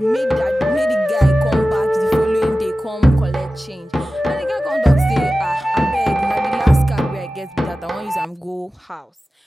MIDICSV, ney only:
0, 0, Header, 1, 2, 480
1, 0, Start_track
1, 0, Tempo, 606673
1, 963, Time_signature, 6, 3, 24, 8
1, 6526, End_track
2, 0, Start_track
2, 0, Title_t, "Ney"
2, 0, Program_c, 0, 77
2, 9, Note_on_c, 0, 69, 83
2, 124, Note_on_c, 0, 72, 83
2, 135, Note_off_c, 0, 69, 0
2, 489, Note_on_c, 0, 74, 92
2, 501, Note_off_c, 0, 72, 0
2, 599, Note_on_c, 0, 75, 87
2, 610, Note_off_c, 0, 74, 0
2, 836, Note_on_c, 0, 74, 97
2, 848, Note_off_c, 0, 75, 0
2, 1207, Note_on_c, 0, 69, 81
2, 1219, Note_off_c, 0, 74, 0
2, 2220, Note_off_c, 0, 69, 0
2, 3258, Note_on_c, 0, 74, 73
2, 3500, Note_on_c, 0, 72, 69
2, 3512, Note_off_c, 0, 74, 0
2, 3630, Note_on_c, 0, 74, 77
2, 3641, Note_off_c, 0, 72, 0
2, 3729, Note_on_c, 0, 75, 79
2, 3741, Note_off_c, 0, 74, 0
2, 3838, Note_on_c, 0, 74, 82
2, 3850, Note_off_c, 0, 75, 0
2, 3939, Note_on_c, 0, 78, 91
2, 3950, Note_off_c, 0, 74, 0
2, 4031, Note_on_c, 0, 79, 86
2, 4042, Note_off_c, 0, 78, 0
2, 4107, Note_on_c, 0, 78, 91
2, 4119, Note_off_c, 0, 79, 0
2, 4207, Note_on_c, 0, 79, 87
2, 4219, Note_off_c, 0, 78, 0
2, 4299, Note_on_c, 0, 81, 95
2, 4311, Note_off_c, 0, 79, 0
2, 4445, Note_off_c, 0, 81, 0
2, 4455, Note_on_c, 0, 81, 91
2, 4702, Note_on_c, 0, 79, 77
2, 4714, Note_off_c, 0, 81, 0
2, 5390, Note_off_c, 0, 79, 0
2, 6380, Note_on_c, 0, 81, 93
2, 6526, Note_off_c, 0, 81, 0
2, 6526, End_track
0, 0, End_of_file